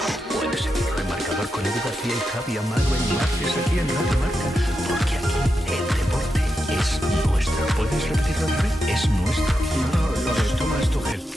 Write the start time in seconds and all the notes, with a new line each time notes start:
Already playing: G3 A#3 D#4 G4 A#4 D#5 D#6, riser
0.08 D#4, kick, snare, closed hi-hat
0.19 closed hi-hat
0.30 A#4 C#5 C#6, snare, open hi-hat
0.42 D#4, closed hi-hat
0.53 A#4, kick, snare, closed hi-hat
0.64 D#4, closed hi-hat
0.75 F4, snare, open hi-hat
0.97 D#4 D#5 F5 G5 G6, kick, snare, closed hi-hat
1.09 snare, closed hi-hat
1.20 snare, open hi-hat
1.31 D#4 D#5 G5 G6, snare, closed hi-hat
1.42 A#4, kick, snare, closed hi-hat
1.54 D#4, snare, closed hi-hat
1.65 F4 G5 A#5 A#6, snare, open hi-hat
1.76 snare, closed hi-hat
1.87 D#4, kick, snare, closed hi-hat
1.93 snare
1.98 snare, closed hi-hat
2.04 snare
2.09 D#5 C6 C7, snare, open hi-hat
2.15 snare
2.21 D#4, snare
2.26 snare
2.77 C3 F3 G#3 F4 G#4 F5 F6, kick, closed hi-hat, crash, downlifter
2.88 F2, closed hi-hat
2.99 F2, open hi-hat
3.10 F2 F4 G#4 F5 F6, closed hi-hat
3.22 C5, kick, clap, closed hi-hat
3.33 F2 F4, closed hi-hat
3.44 F2 G4 G#4 C5 C6, open hi-hat
3.55 F2, closed hi-hat
3.66 F4, kick, closed hi-hat
3.78 F2, closed hi-hat
3.88 F2 G#4 C5 C6, open hi-hat
4.00 F2 F4, closed hi-hat
4.11 C5, kick, clap, closed hi-hat
4.22 F2 F4, closed hi-hat
4.34 F1 G4, open hi-hat
4.45 F1, closed hi-hat
4.56 F4 A#4 F5 G#5 G#6, kick, closed hi-hat
4.67 F2, closed hi-hat
4.78 F2, open hi-hat
4.89 F2 F4 F5 G#5 G#6, closed hi-hat
5.01 C5, kick, clap, closed hi-hat
5.12 F2 F4, closed hi-hat
5.23 F2 G4 G#4 F5 F6, open hi-hat
5.34 F2
5.46 F4, kick, closed hi-hat
5.57 F2, closed hi-hat
5.68 F2 C5 D#5 D#6, open hi-hat
5.79 F2 F4, closed hi-hat
5.90 C5, kick, clap, closed hi-hat
6.01 F2 F4, closed hi-hat
6.13 F1 G4, open hi-hat
6.24 F1, closed hi-hat
6.35 A#2 D#3 G3 D#4 G4 D#5 G5 G6, kick, closed hi-hat
6.46 D#2, closed hi-hat
6.57 D#2, open hi-hat
6.68 D#2 D#4 D#5 G5 G6, closed hi-hat
6.80 A#4, kick, clap, closed hi-hat
6.91 D#2 D#4, closed hi-hat
7.02 D#2 F4 G4 D#5 D#6, open hi-hat
7.13 D#2, closed hi-hat
7.25 D#4, kick, closed hi-hat
7.36 D#2, closed hi-hat
7.47 D#2 A#4 C#5 C#6, open hi-hat
7.58 D#2 D#4, closed hi-hat
7.69 A#4, kick, clap, closed hi-hat
7.81 D#2 D#4, closed hi-hat
7.92 D#1 F4, open hi-hat
8.03 D#1, closed hi-hat
8.14 D#4 D#5 G5 G6, kick, closed hi-hat
8.25 D#2, closed hi-hat
8.37 D#2, open hi-hat
8.48 D#2 D#4 D#5 G5 G6, closed hi-hat
8.59 A#4, kick, clap, closed hi-hat
8.70 D#2 D#4, closed hi-hat
8.81 D#2 F4 G5 A#5 A#6, open hi-hat
8.93 D#2, closed hi-hat
9.04 D#4, kick, closed hi-hat
9.15 D#2, closed hi-hat
9.26 D#2 D#5 C6 C7, open hi-hat
9.37 D#2 D#4, closed hi-hat
9.48 A#4, kick, clap, closed hi-hat
9.60 D#2 D#4, closed hi-hat
9.71 D#2 F4, open hi-hat
9.82 D#2, closed hi-hat
9.93 C3 D#3 G3 A#3 C4 C5 D#5 D#6, kick, closed hi-hat
10.05 C2, closed hi-hat
10.16 C2, open hi-hat
10.27 C2 C4 C5 D#5 D#6
10.38 G4, kick, clap, closed hi-hat
10.49 C2 C4, closed hi-hat
10.60 C2 C4 D#4 C5 C6, open hi-hat
10.72 C2, closed hi-hat
10.83 C4, kick, closed hi-hat
10.94 C2, closed hi-hat
11.05 C2 G4 A#4 A#5, open hi-hat